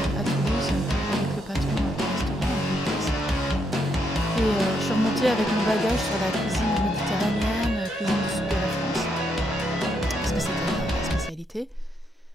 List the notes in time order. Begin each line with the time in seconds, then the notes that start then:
0.03 F#1 F#2 C#3, kick
0.24 F#1 F#2 C#3, snare, open hi-hat
0.37 snare
0.45 F#1 F#2 C#3 F#3, kick
0.68 F#1 F#2 C#3, kick, open hi-hat
0.89 G#1 G#2 D#3 G#3, kick
1.12 F#1 F#2 C#3, snare, open hi-hat
1.55 F#1 F#2 C#3, kick, open hi-hat
1.67 snare
1.76 F#1 F#2 C#3, kick
1.98 F#1 F#2 C#3 F#3, snare, open hi-hat
2.21 F#1 F#2 C#3, kick
2.42 F#1 F#2 C#3 F#3, kick, open hi-hat
2.86 G#1 G#2 D#3 G#3, snare, open hi-hat
3.07 D2 D3 A3 D4, kick
3.29 C#2 C#3 G#3 C#4, kick, open hi-hat
3.51 F#1 F#2 C#3, kick
3.72 F#1 F#2 C#3, snare, open hi-hat
3.84 snare
3.94 F#1 F#2 C#3 F#3, kick
4.16 A1 A2 E3 A3, kick, open hi-hat
4.38 F#1 F#2 C#3 F#3, kick
4.59 snare, open hi-hat
5.04 snare
5.15 snare
5.25 E1 E2 B2 E3, snare
5.37 snare
5.46 E2 E3 B3 E4, snare
5.58 snare
5.68 snare
5.80 snare
5.89 C#1 C#2 G#2 C#3, kick, crash
6.11 ride
6.33 C#1 C#2 G#2 E5, snare, ride
6.55 E1 E2 B2 E3 G#5, kick, ride
6.76 C#1 C#2 G#2, kick, ride
6.98 C#1 C#2 G#2 C#3 F#5, ride
7.20 C#1 C#2 G#2 E5, snare, ride
7.41 D#1 D#2 A#2 D#3 E5, kick, ride
7.63 C#5, kick, ride
7.85 C#5, ride
8.07 F#1 F#2 C#3 F#3, snare, ride
8.29 C#1 C#2 G#2, ride
8.51 C#1 C#2 G#2 C#3, kick, ride
8.72 ride
8.94 E1 E2 B2 E3, snare, ride
9.16 C#5, ride
9.29 B4
9.38 C#1 C#2 G#2 C#3 E5, kick, ride
9.51 C#5
9.60 B4, ride
9.72 E5
9.81 C#1 C#2 G#2 C#5, snare, ride
9.94 B4
10.03 E1 E2 B2 E3 E5, kick, ride
10.15 C#5
10.24 C#1 C#2 G#2 B4, kick, ride
10.38 E5
10.45 C#1 C#2 G#2 C#3 C#5, ride
10.67 C#1 C#2 G#2, snare, ride
10.88 D#1 D#2 A#2 D#3, kick, ride
11.10 kick, ride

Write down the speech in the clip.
à Toulouse euh, avec le patron euh, du restaurant, le Big Boss. Et je suis remontée avec mon bagage sur la cuisine méditerranéenne, cuisine du sud de la France, parce que c'était la, la spécialité.